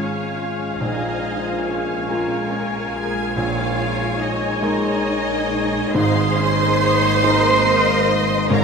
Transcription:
Already playing: G#1 G#2 G#3 C#4 F4 G#4 C#5 F5 G#5
0.37 F4
0.59 G#3
0.78 A#1 A#2 D#4 C5 D#5 G#5
1.02 G#3
1.23 F4
1.45 A#4
1.64 C#4 G#4 C#5
1.87 F5
2.08 G#3 F4 A#4 A#5
2.30 F5
2.51 G#4
2.72 A#4
2.93 F4 G#4 G#5
3.15 G#3
3.35 A#1 A#2 G#3 D#4 F4 C#5 F5
3.58 G#3
3.79 D#4
4.00 A#4
4.20 D#4 G#4 D#5
4.42 D#5
4.62 G#3 D#4 A#4 D#5 A#5
4.85 D#5
5.29 A#4
5.51 D#4
5.73 G#3
5.95 G#1 G#2 A#3 G#4 C5 D#5 F5 C6
6.17 G#3
6.39 C#4 D#4 D#5
6.60 A#4
6.81 C#5 D#5
7.02 D#5
7.23 G#3 D#4 A#4 D#5 A#5
7.44 D#5
7.67 A#4
7.87 A#4
8.08 D#4 D#5
8.29 G#3
8.50 G#1 G#2 F3 C#4 A#4 C#5 F5 A#5

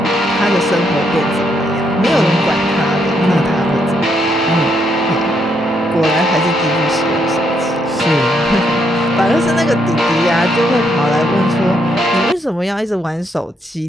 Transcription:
0.05 G2 D3 G3 A#3 D4 A#4
2.04 G2 D3 G3 A#3 D4 A#4
4.02 A2 E3 C4 E4 A4
6.03 A2 E3 C4 E4 A4
8.00 A#2 D3 F3 A#3 D4 A#4
9.98 A#2 D3 F3 A#3 D4 A#4
11.97 A#2 D3 A#3 D4 F4
12.22 A#3 D4 F4

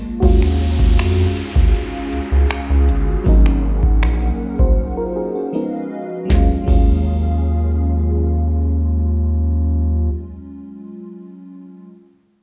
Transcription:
Already playing: G#3 A#3 C4 D4 F4
0.20 D#2 G#3 C#4 D#4 F#4 G#4 F5, kick, closed hi-hat, downlifter
0.25 F4
0.42 finger snap
0.60 closed hi-hat
0.79 kick
0.97 F2, finger snap, closed hi-hat
1.37 closed hi-hat
1.56 D#2, kick
1.75 closed hi-hat
2.13 C#2, closed hi-hat
2.32 C#2
2.50 finger snap, closed hi-hat
2.70 C#2
2.89 G1, closed hi-hat
3.24 G#1 F#3 A#3 C#4 A#4 F#5, kick
3.29 D#4
3.46 finger snap
3.83 kick
4.03 A#1, finger snap
4.59 C2 F#4 C5, kick
4.97 F4 A#4
5.16 D#4 G#4
5.35 C#4 F#4
5.53 F3 G#3 B3 C#4 D#4 B4 D#5 F5
6.25 F#3 G#3
6.30 D#2 D#3 F#3 C#4 G#4 F5, kick, snare
6.35 F4
6.63 F#3 G#3
6.68 D#2 C#4, kick, crash
6.72 F4

